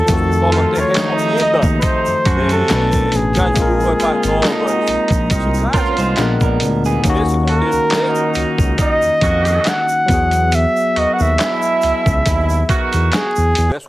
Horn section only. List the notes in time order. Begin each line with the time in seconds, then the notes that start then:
0.51 C3 A3 F4
0.95 C3 A3 D#4
1.82 C3 A3 D#4
2.26 D3 C#4 F#4
4.00 C#3 C4 F4
4.43 C3 G#3 D#4
5.30 D#3 C4 D#4
5.74 D3 B3 F4
7.48 C#3 A#3 F#4
7.91 A#2 F#3 D#4
8.78 A#2 F#3 D#4
9.22 C#3 A#3 F#4
10.96 D#3 B3 F#4
11.39 B2 G#3 E4
12.26 B2 G#3 E4
12.69 D#3 B3 F#4